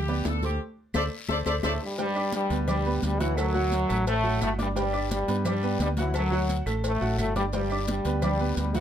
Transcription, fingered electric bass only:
Already playing: D2
0.25 D2
0.95 D2
1.29 D2
1.46 D2
1.64 D2
2.50 D2
3.03 D2
3.90 A1
4.42 G1
5.28 G2
5.79 D2
6.66 A1
7.01 A1
7.18 G1
8.05 D2
8.57 D2

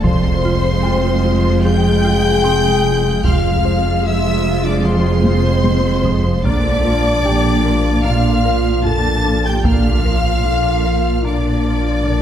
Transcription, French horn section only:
0.05 C4
1.64 G#4
3.24 F4
4.04 F4
4.64 D4
4.84 C4
6.44 D4
8.04 F4
8.85 A4
9.45 G4
9.65 F4
11.23 D4

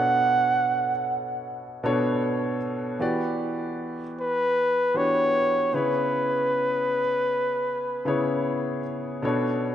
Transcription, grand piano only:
Already playing: B2 B3 D4 A4 C#5
1.84 B2 B3 D4 A4 C#5
2.99 E3 B3 F#4 G4 D5
4.94 E3 B3 D4 F#4 G4
5.73 C#3 B3 E4 G#4 C#5
8.05 C#3 B3 E4 G#4 C#5
9.22 B2 B3 D4 A4 C#5

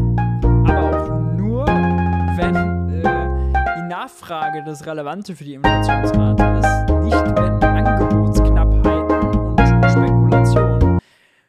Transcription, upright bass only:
Already playing: A#1
0.42 A#1
0.67 D#2
1.06 A#1
1.67 F2
2.42 F2
3.04 C2
5.64 G#1
6.14 G#1
6.38 G#1
6.88 D#2
7.26 G#1
7.37 G#1
7.61 G#1
8.10 G#1
8.35 G#1
8.84 D#2
9.22 G#1
9.33 A1
9.58 A#1
10.07 A#1
10.32 A#1
10.81 F2

